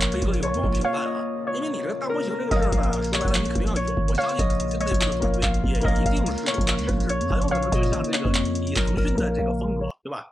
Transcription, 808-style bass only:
0.00 0.14 A#1 loud
0.12 0.22 C#2 loud
0.22 0.55 A#1 loud
0.54 0.63 F2 loud
0.64 0.84 A#1 loud
2.51 2.71 A#1 loud
2.72 3.23 A#1 loud
3.25 3.54 A#1 loud
3.56 3.95 A#1 loud
3.97 4.17 G#1 loud
4.39 4.89 A#1 loud
4.92 5.21 A#1 loud
5.22 5.42 A#1 loud
5.43 5.63 A#1 loud
5.64 5.84 A#1 loud
5.85 6.05 A#1 loud
6.05 6.28 A#1 loud
6.26 6.37 C#2 loud
6.58 6.80 A#1 loud
6.79 6.88 C#2 loud
6.89 7.22 A#1 loud
7.21 7.30 F2 loud
7.30 7.70 A#1 loud
7.72 7.95 A#2 loud
7.93 8.03 G#1 loud
8.25 8.74 F2 loud
8.76 8.96 A#1 loud
8.97 9.17 A#1 loud
9.18 9.38 A#1 loud
9.39 9.89 A#1 loud

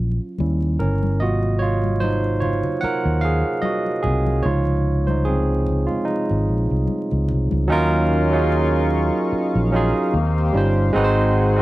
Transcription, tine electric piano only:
0.40 1.16 G3 soft
0.40 0.80 C#4 soft
0.40 1.17 E4 soft
0.79 1.18 C#4 medium
0.79 1.21 A#4 medium
1.20 2.38 C3 medium
1.20 2.38 F#3 soft
1.20 2.38 A#3 soft
1.20 1.61 F4 medium
1.20 1.59 F#4 medium
1.20 1.62 D#5 medium
1.59 1.99 F4 medium
1.59 1.97 C#5 medium
2.00 2.40 D#4 medium
2.00 2.42 C5 loud
2.40 2.80 F4 medium
2.40 2.79 C#5 medium
2.81 3.02 A#4 medium
2.81 2.99 F#5 loud
3.21 3.61 G#4 medium
3.21 3.64 F5 loud
3.62 4.02 F#4 medium
3.62 4.04 D#5 medium
4.03 4.43 C4 medium
4.03 4.45 G#4 medium
4.43 7.65 C3 soft
4.43 7.65 F3 medium
4.43 5.09 D#4 medium
4.43 5.04 F4 medium
4.43 5.09 C#5 medium
5.07 5.25 D#4 medium
5.07 5.26 C5 medium
5.25 5.86 C4 medium
5.25 5.90 G#4 medium
5.87 6.06 G#3 medium
5.87 6.06 F4 medium
6.05 6.84 G#3 medium
6.05 6.83 D#4 medium
7.68 8.27 F#3 loud
7.68 8.28 C#4 loud
7.68 8.28 D#4 loud
7.72 8.29 F4 loud
7.72 8.29 A#4 loud
8.31 9.63 F#3 medium
8.31 9.63 C#4 medium
8.31 9.64 D#4 medium
8.31 9.64 F4 medium
8.36 9.65 G#4 medium
9.71 10.12 F#3 medium
9.71 10.12 C#4 medium
9.71 10.13 D#4 medium
9.71 10.14 F4 medium
9.76 10.14 G#4 loud
10.53 10.91 G3 medium
10.53 10.91 C#4 medium
10.53 10.92 D#4 medium
10.53 10.92 F4 medium
10.57 10.93 C5 medium
10.93 11.52 G#3 loud
10.93 11.52 C4 loud
10.93 11.53 D#4 loud
10.93 11.54 F#4 medium
10.98 11.03 B4 medium
11.04 11.58 C5 loud
11.57 11.62 G#3 medium
11.57 11.62 C4 medium

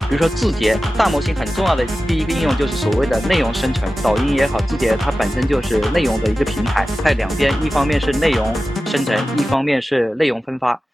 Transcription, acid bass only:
0.01 0.04 G3 medium
0.11 0.17 A#3 medium
0.22 0.28 G#3 medium
0.42 0.46 G3 loud
0.53 0.59 G#3 medium
0.63 0.67 G#3 medium
0.74 0.77 G#3 loud
0.84 0.90 G#3 loud
0.95 1.00 A#3 medium
1.05 1.11 G#3 medium
1.26 1.32 G#3 medium
1.36 1.42 C4 loud
1.47 1.50 G#3 medium
1.57 1.61 G#3 loud
1.67 1.71 G3 medium
1.78 1.84 A#3 medium
1.88 1.94 G#3 medium
2.09 2.13 G3 loud
2.20 2.25 G#3 medium
2.30 2.39 C4 medium
2.40 2.49 G#3 medium
2.61 2.70 G#3 medium
2.72 2.75 G#3 medium
2.82 2.88 D#4 medium
2.93 2.98 G3 medium
3.03 3.09 A#3 loud
3.13 3.17 G3 medium
3.24 3.27 G3 loud
3.34 3.38 F3 medium
3.45 3.50 G#3 medium
3.55 3.61 G3 medium
3.76 3.79 F3 loud
3.86 3.92 G3 medium
3.97 4.00 G3 medium
4.07 4.11 G3 loud
4.17 4.23 G4 loud
4.28 4.34 G#3 medium
4.38 4.44 G3 medium
4.59 4.65 G3 medium
4.70 4.76 A#3 loud
4.80 4.84 G3 medium
4.90 4.94 G3 loud
5.01 5.04 F3 medium
5.11 5.17 G#3 medium
5.22 5.28 G3 medium
5.42 5.46 F3 loud
5.53 5.59 G3 medium
5.63 5.67 G3 medium
5.74 5.77 G3 loud
5.84 5.90 G4 loud
5.95 6.00 G#3 medium
6.05 6.11 G3 medium
6.26 6.32 G#3 medium
6.36 6.42 C4 loud
6.47 6.50 G#3 medium
6.57 6.61 G#3 loud
6.67 6.71 G3 medium
6.78 6.84 A#3 medium
6.88 6.94 G#3 medium
7.09 7.13 G3 loud
7.20 7.25 G#3 medium
7.30 7.34 G#3 medium
7.40 7.44 G#3 loud
7.51 7.57 G#3 loud
7.61 7.67 A#3 medium
7.72 7.78 G#3 medium
7.92 7.98 G#3 medium
8.03 8.09 C4 loud
8.13 8.17 G#3 medium
8.24 8.27 G#3 loud
8.34 8.38 G3 medium
8.45 8.50 A#3 medium
8.55 8.61 G#3 medium
8.76 8.79 G3 loud
8.86 8.92 G#3 medium
8.97 9.00 A#3 medium
9.07 9.16 C4 medium
9.17 9.23 C4 medium
9.28 9.34 A#3 medium
9.38 9.47 G3 medium
9.49 9.54 C4 loud

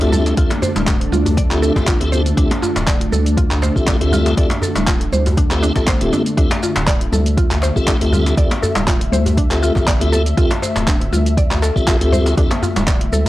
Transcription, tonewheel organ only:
0.01 0.35 C4 medium
0.01 0.35 F4 medium
0.01 0.35 G4 medium
0.01 0.35 A4 medium
0.01 0.35 E5 loud
0.37 0.52 C4 medium
0.37 0.52 F4 medium
0.37 0.52 G4 medium
0.37 0.52 A4 medium
0.37 0.52 E5 medium
1.51 1.73 C4 medium
1.51 1.73 F4 medium
1.51 1.73 G4 medium
1.51 1.73 A4 medium
1.51 1.73 E5 medium
1.76 1.89 C4 medium
1.76 1.89 F4 medium
1.76 1.89 G4 medium
1.76 1.89 A4 medium
1.76 1.89 E5 loud
2.01 2.22 C4 medium
2.01 2.22 F4 medium
2.01 2.22 G4 medium
2.01 2.22 A4 medium
2.01 2.22 E5 medium
2.37 2.52 C4 medium
2.37 2.52 F4 medium
2.37 2.52 G4 medium
2.37 2.52 A4 medium
2.37 2.52 E5 medium
3.76 3.97 C4 medium
3.76 3.97 F4 medium
3.76 3.97 G4 medium
3.76 3.97 A4 medium
3.76 3.97 E5 loud
4.01 4.35 C4 medium
4.01 4.35 F4 medium
4.01 4.35 G4 medium
4.01 4.35 A4 medium
4.01 4.35 E5 loud
4.37 4.52 C4 medium
4.37 4.52 F4 medium
4.37 4.52 G4 medium
4.37 4.52 A4 medium
4.37 4.52 E5 medium
5.51 5.73 C4 medium
5.51 5.73 F4 medium
5.51 5.73 G4 medium
5.51 5.73 A4 medium
5.51 5.73 E5 medium
5.76 5.89 C4 medium
5.76 5.89 F4 medium
5.76 5.89 G4 medium
5.76 5.89 A4 medium
5.76 5.89 E5 loud
6.01 6.22 C4 medium
6.01 6.22 F4 medium
6.01 6.22 G4 medium
6.01 6.22 A4 medium
6.01 6.22 E5 medium
6.37 6.52 C4 medium
6.37 6.52 F4 medium
6.37 6.52 G4 medium
6.37 6.52 A4 medium
6.37 6.52 E5 loud
7.76 7.97 C4 medium
7.76 7.97 F4 medium
7.76 7.97 G4 medium
7.76 7.97 A4 medium
7.76 7.97 E5 loud
8.01 8.35 C4 medium
8.01 8.35 F4 medium
8.01 8.35 G4 medium
8.01 8.35 A4 medium
8.01 8.35 E5 medium
8.37 8.52 C4 medium
8.37 8.52 F4 medium
8.37 8.52 G4 medium
8.37 8.52 A4 medium
8.37 8.52 E5 medium
9.51 9.73 C4 medium
9.51 9.73 F4 medium
9.51 9.73 G4 medium
9.51 9.73 A4 medium
9.51 9.73 E5 medium
9.76 9.89 C4 medium
9.76 9.89 F4 medium
9.76 9.89 G4 medium
9.76 9.89 A4 medium
9.76 9.89 E5 loud
10.01 10.22 C4 medium
10.01 10.22 F4 medium
10.01 10.22 G4 medium
10.01 10.22 A4 medium
10.01 10.22 E5 medium
10.37 10.52 C4 medium
10.37 10.52 F4 medium
10.37 10.52 G4 medium
10.37 10.52 A4 medium
10.37 10.52 E5 loud
11.76 11.97 C4 medium
11.76 11.97 F4 medium
11.76 11.97 G4 medium
11.76 11.97 A4 medium
11.76 11.97 E5 loud
12.01 12.35 C4 medium
12.01 12.35 F4 medium
12.01 12.35 G4 medium
12.01 12.35 A4 medium
12.01 12.35 E5 loud
12.38 12.52 C4 medium
12.38 12.52 F4 medium
12.38 12.52 G4 medium
12.38 12.52 A4 medium
12.38 12.52 E5 medium

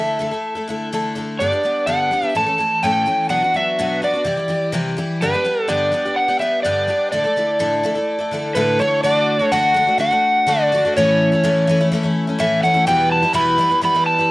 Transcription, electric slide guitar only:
0.00 0.88 E5 medium
1.39 1.88 D5 medium
1.86 2.36 F#5 medium
2.37 2.85 A5 loud
2.83 3.30 G5 loud
3.30 3.55 F#5 medium
3.56 4.04 E5 medium
4.04 4.71 D5 medium
5.22 5.71 B4 medium
5.69 6.18 D5 medium
6.16 6.40 F#5 loud
6.40 6.63 E5 medium
6.63 7.11 D5 medium
7.12 8.76 D5 medium
8.55 8.80 B4 medium
8.80 9.02 C#5 medium
9.04 9.41 D5 loud
9.41 9.53 C#5 loud
9.52 9.99 F#5 loud
10.01 10.50 F#5 loud
10.48 10.93 D5 medium
10.97 11.88 C#5 medium
12.40 12.62 E5 medium
12.64 12.87 F#5 medium
12.88 13.12 G5 loud
13.12 13.34 A5 loud
13.35 13.80 B5 loud
13.85 14.06 B5 loud
14.06 14.29 A5 loud

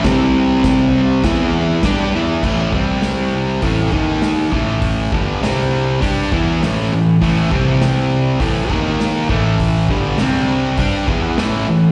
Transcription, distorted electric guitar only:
0.04 1.23 C3 loud
0.04 1.23 G3 loud
0.04 1.24 C4 loud
1.25 1.83 E3 loud
1.25 1.83 B3 medium
1.25 1.84 E4 loud
1.84 2.13 G3 medium
1.84 2.13 D4 loud
1.84 2.13 G4 loud
2.15 2.43 E3 loud
2.15 2.44 B3 loud
2.15 2.44 E4 loud
2.44 2.73 A2 medium
2.44 2.73 E3 medium
2.44 2.73 A3 loud
2.74 3.62 C3 medium
2.74 3.63 G3 medium
2.74 3.63 C4 medium
3.63 3.92 A2 loud
3.63 3.92 E3 medium
3.63 3.92 A3 loud
3.92 4.51 D#3 medium
3.92 4.52 A#3 medium
3.92 4.52 D#4 medium
4.52 5.11 A2 medium
4.52 5.12 E3 loud
4.52 5.12 A3 loud
5.13 5.41 G2 medium
5.13 5.41 D3 medium
5.13 5.41 G3 loud
5.42 6.01 C3 loud
5.42 6.00 G3 loud
5.42 6.01 C4 loud
6.01 6.30 G3 medium
6.01 6.31 D4 medium
6.01 6.31 G4 loud
6.32 6.61 E3 medium
6.32 6.61 B3 loud
6.32 6.61 E4 loud
6.62 6.91 A2 medium
6.62 6.91 E3 loud
6.62 6.92 A3 medium
6.93 7.16 A2 medium
6.93 7.16 E3 medium
7.21 7.50 A2 medium
7.21 7.50 E3 loud
7.21 7.51 A3 loud
7.51 8.40 C3 loud
7.51 8.40 G3 loud
7.51 8.40 C4 loud
8.40 8.70 A2 medium
8.40 8.71 E3 loud
8.40 8.71 A3 loud
8.70 9.29 D#3 medium
8.70 9.29 A#3 loud
8.70 9.29 D#4 loud
9.29 9.88 A2 loud
9.29 9.88 E3 medium
9.29 9.89 A3 loud
9.89 10.18 G2 medium
9.89 10.19 D3 medium
9.89 10.19 G3 loud
10.19 10.78 C3 medium
10.19 10.77 G3 loud
10.19 10.79 C4 loud
10.78 11.07 G3 medium
10.78 11.08 D4 loud
10.78 11.08 G4 loud
11.06 11.36 E3 medium
11.06 11.37 B3 loud
11.06 11.37 E4 loud
11.38 11.67 A2 medium
11.38 11.67 E3 loud
11.38 11.68 A3 loud
11.68 11.91 A2 medium
11.68 11.91 E3 medium

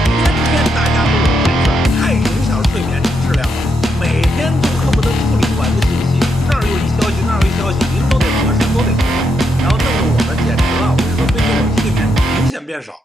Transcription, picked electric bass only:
0.06 0.24 A#1 loud
0.25 1.01 D#1 medium
1.05 1.42 D1 medium
1.44 1.81 F1 medium
1.85 2.01 D1 medium
2.04 2.21 D1 medium
2.23 2.56 G1 medium
2.65 2.81 F1 loud
2.85 3.01 F1 medium
3.04 3.36 F1 loud
3.43 3.60 D#1 medium
3.63 3.80 D#1 medium
3.84 4.00 D#1 medium
4.03 4.20 D#1 medium
4.24 4.40 F1 medium
4.43 4.59 F1 medium
4.63 4.79 F1 loud
4.83 4.99 C#2 medium
5.03 5.19 D1 medium
5.23 5.39 D1 medium
5.42 5.75 D#1 medium
5.82 5.99 F1 loud
6.02 6.18 F1 medium
6.22 6.54 F1 loud
6.62 6.78 D#1 medium
6.81 6.97 D#1 medium
7.02 7.18 D#1 medium
7.21 7.37 D#1 medium
7.41 7.58 F1 medium
7.60 7.77 F1 medium
7.80 7.96 F1 medium
7.99 8.16 C#2 medium
8.21 8.37 D1 medium
8.39 8.56 D1 medium
8.59 8.92 D1 medium
9.00 9.17 F1 medium
9.19 9.36 F1 medium
9.39 9.72 F1 loud
9.80 9.96 D#1 medium
9.99 10.15 D#1 medium
10.19 10.36 D#1 medium
10.39 10.55 D#1 medium
10.59 10.75 F1 loud
10.79 10.95 F1 medium
10.99 11.15 F1 loud
11.18 11.34 C2 medium
11.39 11.55 D1 medium
11.57 11.74 D1 medium
11.77 12.10 G1 medium
12.18 12.34 F1 medium
12.38 12.50 F1 medium

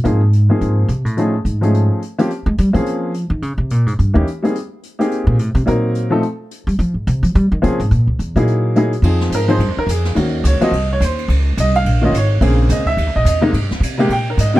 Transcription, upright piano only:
0.04 0.20 F3 soft
0.04 0.20 A#3 soft
0.04 0.20 C4 soft
0.04 0.20 D#4 soft
0.04 0.20 G#4 medium
0.49 0.87 F3 soft
0.49 0.87 A#3 soft
0.49 0.87 C4 soft
0.49 0.87 D#4 soft
0.49 0.87 G#4 medium
1.17 1.32 F3 medium
1.17 1.32 A3 medium
1.17 1.33 C#4 medium
1.17 1.33 D#4 medium
1.17 1.33 G#4 medium
1.61 1.99 F3 medium
1.61 1.99 A3 soft
1.61 1.99 C#4 soft
1.61 2.00 D#4 medium
1.61 2.00 G#4 medium
2.19 2.29 F3 medium
2.19 2.29 A#3 medium
2.19 2.29 C4 medium
2.19 2.29 C#4 medium
2.19 2.29 G4 medium
2.73 3.11 F3 medium
2.73 3.11 A#3 medium
2.73 3.11 C4 medium
2.73 3.12 C#4 medium
2.73 3.12 G#4 medium
4.14 4.24 E3 medium
4.14 4.25 A#3 medium
4.14 4.25 C#4 medium
4.14 4.25 D#4 medium
4.14 4.26 G4 medium
4.42 4.53 G3 medium
4.42 4.53 A#3 medium
4.42 4.54 C4 medium
4.42 4.54 D#4 medium
4.42 4.54 G#4 medium
4.99 5.36 A#3 medium
4.99 5.37 C4 medium
4.99 5.37 D#4 medium
4.99 5.36 G4 medium
4.99 5.37 G#4 medium
5.66 6.08 F#3 medium
5.66 6.08 A#3 medium
5.66 6.09 C4 medium
5.66 6.09 D#4 medium
5.66 6.09 A#4 medium
6.10 6.21 F3 medium
6.10 6.21 A3 medium
6.10 6.22 C4 medium
6.10 6.22 D#4 medium
6.10 6.22 A4 medium
7.62 7.78 F3 medium
7.62 7.78 A#3 medium
7.62 7.78 C4 medium
7.62 7.79 C#4 medium
7.62 7.79 G#4 medium
8.36 8.73 F#3 medium
8.36 8.74 A#3 medium
8.36 8.74 D#4 medium
8.36 8.74 E4 medium
8.36 8.74 G#4 medium
8.76 8.91 F#3 medium
8.76 8.91 A#3 medium
8.76 8.92 D#4 medium
8.76 8.92 E4 medium
8.76 8.92 G#4 medium
9.03 9.45 F3 medium
9.03 9.46 C4 medium
9.03 9.46 D#4 medium
9.03 9.46 G#4 medium
9.35 9.50 A#4 medium
9.48 9.59 F3 medium
9.48 9.59 C4 medium
9.48 9.59 D#4 medium
9.48 9.59 G#4 medium
9.48 9.76 C5 medium
9.79 9.89 A#4 medium
9.90 10.16 G#4 medium
10.15 10.57 D#3 medium
10.15 10.58 A#3 medium
10.15 10.58 C#4 medium
10.15 10.58 F#4 medium
10.47 10.62 C#5 medium
10.61 10.71 F3 medium
10.61 10.71 A#3 medium
10.61 10.72 C4 medium
10.61 10.72 F#4 medium
10.61 10.89 D#5 medium
10.93 11.02 C#5 medium
11.04 11.29 C5 medium
11.60 11.75 D#5 medium
11.76 12.01 F5 loud
12.02 12.12 D#3 medium
12.02 12.12 A#3 medium
12.02 12.13 C#4 medium
12.02 12.13 F4 medium
12.02 12.15 D#5 medium
12.17 12.42 C#5 medium
12.41 12.83 C#3 medium
12.41 12.83 A#3 medium
12.41 12.83 C4 medium
12.41 12.84 G#4 medium
12.72 12.87 D#5 medium
12.87 13.13 E5 medium
13.16 13.26 D#5 medium
13.28 13.53 D#5 medium
13.41 13.52 C3 medium
13.41 13.52 G#3 medium
13.41 13.53 A#3 medium
13.41 13.53 D#4 loud
13.98 14.08 C3 medium
13.98 14.09 G#3 medium
13.98 14.09 A#3 medium
13.98 14.10 G4 medium
14.12 14.28 G5 medium
14.30 14.39 A#4 medium
14.40 14.56 D#5 medium
14.54 14.60 C#3 medium
14.54 14.60 G3 medium
14.54 14.60 A#3 medium
14.54 14.60 F4 medium

